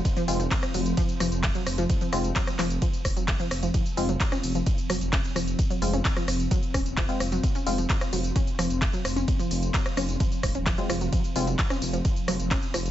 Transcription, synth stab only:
X:1
M:4/4
L:1/16
Q:1/4=130
K:Fphr
V:1 name="Synth stab"
z2 [A,CF] z12 z | z2 [A,CF]2 z12 | z2 [A,CF] z12 z | z2 [A,CF]2 z8 z [A,CF]2 z |
z2 [A,CF] z12 z | z12 z [A,CF]2 z | z2 [A,CF] z12 z |]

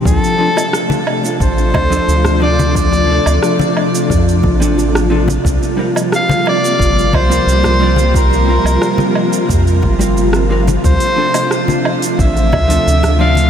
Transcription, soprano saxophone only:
X:1
M:4/4
L:1/8
Q:1/4=89
K:Dm
V:1 name="Soprano saxophone"
A3 z c3 d | d3 z4 z | z2 f d2 c3 | B4 z4 |
c3 z e3 f |]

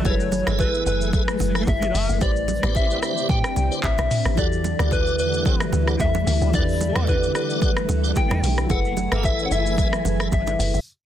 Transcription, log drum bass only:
X:1
M:4/4
L:1/16
Q:"Swing 16ths" 1/4=111
K:Em
V:1 name="Log drum bass" clef=bass
F,,,3 G,,,3 F,,,3 z F,,,2 G,,,2 F,,, F,,, | A,,,3 A,,,3 z2 A,, z C,, z A,,, B,,, z A,,, | E,,3 D,,3 E,,3 z D,,2 E,,2 D,, D,, | E,,3 E,,3 z4 D,,2 z E,, B,,,2 |
F,,,3 G,,,3 F,,,3 z F,,,2 G,,,2 F,,, F,,, |]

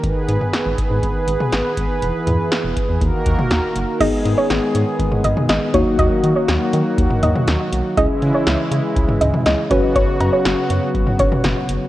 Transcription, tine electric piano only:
X:1
M:4/4
L:1/8
Q:1/4=121
K:G#m
V:1 name="Tine electric piano"
z8 | z8 | [B,DG]6- [B,DG] [A,DF]- | [A,DF]6- [A,DF] z |
[CEG]6- [CEG] [CFB]- | [CFB]6- [CFB] z |]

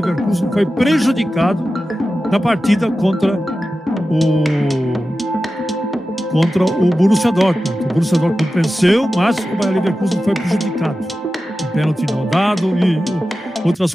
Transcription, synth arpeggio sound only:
X:1
M:4/4
L:1/16
Q:"Swing 16ths" 1/4=122
K:Am
V:1 name="Synth arpeggio sound"
A, A, B, A, A, B, A, A, B, A, A, B, A, A, B, A, | A, B, A, A, B, A, A, B, A, A, z E E A, E, A, | A, B, A, A, B, A, A, B, A, A, B, A, z B, A, A, | B, A, A, B, A, A, B, A, z B, A, A, B, A, A, B, |
A, A, B, A, A, B, A, A, B, A, A, B, A, A, B, A, | A, B, A, A, B, A, A, B, A, A, z E E A, E, A, | A, B, A, A, B, A, A, B, A, A, B, A, A, B, A, A, |]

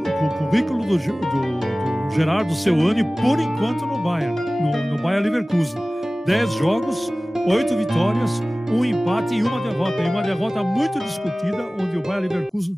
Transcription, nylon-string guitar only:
X:1
M:4/4
L:1/8
Q:1/4=77
K:Bb
V:1 name="Nylon-string guitar"
(3^F,, D E (3D C D (3G,, D E (3D B, D | (3B,, D E (3D F D (3B, D E (3D F D | (3A,, E F (3E F E (3B,, D E (3D F D | (3C, G A (3G c G (3G, G A (3G c G |]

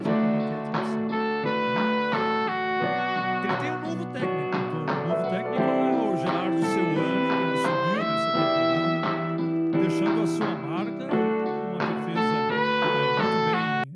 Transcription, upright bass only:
X:1
M:4/4
L:1/16
Q:"Swing 16ths" 1/4=87
K:Dmix
V:1 name="Upright bass" clef=bass
D,,4- D,, z D,,3 z D,,2 A,,,2 A,,,2 | B,,,2 B,,,2 B,,2 B,,,4 B,,,2 A,,,2 B,,,2 | C,,4- C,, z C,,3 z C,,2 G,,,2 D,,2 | E,,2 E,,2 E,2 E,,4 E,,2 D,, z C,,2 |
D,,4- D,, z D,,3 z D,,2 A,,,2 A,,,2 |]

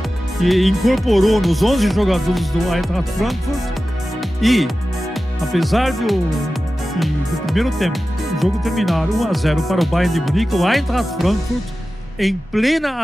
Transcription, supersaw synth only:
X:1
M:4/4
L:1/16
Q:1/4=129
K:B
V:1 name="Supersaw synth"
[G,B,D]3 [G,B,DBg]2 [G,B,DBd]3 [G,B,DBf] z [G,B,DBf]3 [G,B,DBd]3 | [B,EFf]3 [B,EFef]2 [B,EFef]3 [B,EFeg] z2 [B,EFeg] z [B,EFeg]3 | [B,DFdf]3 [B,DFdf]2 [B,DFdf]3 [B,Dd] z [B,DFdg]3 [B,DFdf]3 | [A,DFcd]3 [A,DFcg]2 [A,DFcd]3 [A,DFf] z [A,DFcf]3 [A,DFcd]3 |
[B,DBd]3 [G,B,DBg]2 [G,B,DBd]3 [B,f] z [G,B,DBf]3 [G,B,DBd]3 | [B,Ff]3 [B,EFef]2 [B,EFef]3 [B,E] z [B,EFeg]3 [B,EFef]3 | [B,DFdf]2 z12 z2 |]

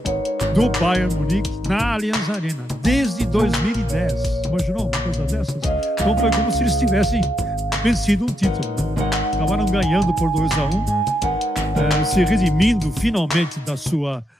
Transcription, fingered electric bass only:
X:1
M:4/4
L:1/16
Q:"Swing 16ths" 1/4=86
K:G#dor
V:1 name="Fingered electric bass" clef=bass
G,,, z G,,,2 z G,,,4 z G,,, z4 z | A,,, z A,,,2 z A,,,4 z2 A,,,3 C,, z | C,, z C,,2 z C,,4 z G,,,4 z2 | G,,, z G,,,2 z G,,,4 z2 G,,,3 G,, z |
G,,, z G,,,2 z G,,,4 z G,,, z4 z |]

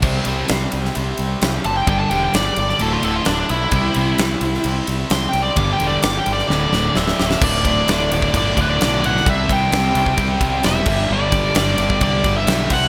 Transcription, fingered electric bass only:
X:1
M:4/4
L:1/8
Q:1/4=130
K:G
V:1 name="Fingered electric bass" clef=bass
C,, C,, C,, C,, C,, C,, C,, F,,, | G,,, E,,, G,,, G,,, D,,, D,,, D,,, B,,, | C,, C,, C,, C,, C,, C,, C,, C,, | G,,, E,,, G,,, G,,, D,,, D,,, D,,, D,,, |
D,,,2 D,,, D,,, G,,, D,,, B,,,2 | C,, C,, C,, C,, C,, C,, E,,, G,,, | G,,,2 G,,, G,,, C,, G,,, B,,, C,, |]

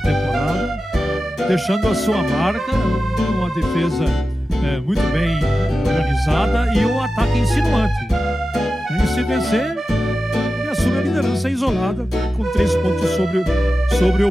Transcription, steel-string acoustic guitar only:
X:1
M:4/4
L:1/8
Q:"Swing" 1/4=134
K:Dmix
V:1 name="Steel-string acoustic guitar"
[D,=F,B,DG] [B,DG] [D,F,B,DG] z [D,F,B,DG] z [D,F,B,DG] z | [D,A,CFA] [CFA] [D,A,CFA] z [D,A,CFA] z [D,A,CFA] z | [D,A,CFA] [CFA] [D,A,CFA] z [D,A,CFA] z [D,A,CFA] z | [D,=F,B,DG] [B,DG] [D,F,B,DG] z [D,F,B,DG] z [D,F,B,DG] z |
[D,^G,B,^E^G] [B,EG] [D,G,B,EG] z [D,G,B,EG] z [D,G,B,EG] z | [D,A,CFA] [CFA] [D,A,CFA] z [D,A,CFA] z [D,A,CFA] z | [C,E,A,EF] [A,EF] [C,E,A,EF] z [B,,F,A,^DF] z [B,,F,A,DF] z | [E,G,DEB] [DEB] [E,G,DEB] z [E,G,DEB] z [E,G,DEB] z |]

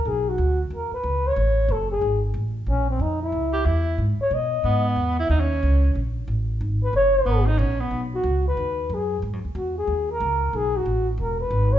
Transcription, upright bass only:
X:1
M:4/4
L:1/8
Q:"Swing" 1/4=183
K:G#m
V:1 name="Upright bass" clef=bass
B,,,2 =D,,2 E,, z C,,2 | =A,,,2 F,,,2 G,,,2 A,,,2 | A,,,2 ^E,,2 C,,2 =E,,2 | G,, z B,,2 G,,2 E,,2 |
D,,2 C,,2 A,,,2 =A,,,2 | G,,,2 F,,,2 G,,,2 A,,,2 | B,,,2 C,,2 D,,2 F,,2 | (3G,, F,, D,, E,,2 D,,2 C,,2 |
B,,,2 =A,,,2 E,,,2 G,,,2 |]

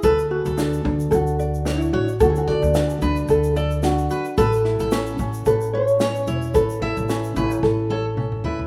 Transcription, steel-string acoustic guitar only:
X:1
M:4/4
L:1/16
Q:"Swing 16ths" 1/4=110
K:Dlyd
V:1 name="Steel-string acoustic guitar"
B z2 A3 z6 c z c z | z2 d z3 B z3 A z3 B z | B z2 A3 z6 c z c z | z2 e z3 B z3 A z3 B z |]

